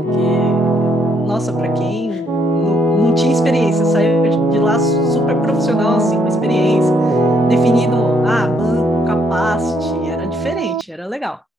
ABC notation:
X:1
M:3/4
L:1/16
Q:1/4=83
K:E
V:1 name="French horn"
F3 z E2 D2 E4 | G6 A2 B4 | G6 D2 E4 | F4 G A G2 F3 z |
F4 E6 z2 |]
V:2 name="French horn"
G,6 z2 B,2 z2 | C2 B,2 B,4 G,2 C2- | C4 B,2 A,6 | B,12 |
B,6 D2 E4 |]
V:3 name="French horn" clef=bass
E,6 z2 D,2 z2 | E,12 | C,4 C,4 G,2 F,2 | F,4 E,4 D,4 |
E,8- E,2 z2 |]
V:4 name="French horn" clef=bass
B,,8- B,,2 z2 | E,12- | E,12 | D,4 B,,8 |
E,,8- E,,2 z2 |]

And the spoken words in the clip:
porque, nossa, para quem não, não tinha experiência, saiu de lá super profissional, assim, com experiência, definindo, ah, banco, capacity, era diferente, era legal.